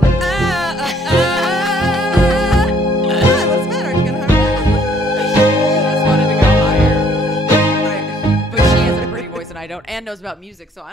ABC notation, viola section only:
X:1
M:6/8
L:1/8
Q:3/8=56
K:Fm
V:1 name="Viola section"
F F z F z F | F F z F z F | E E z E z E | E E z E z E |
F z4 z |]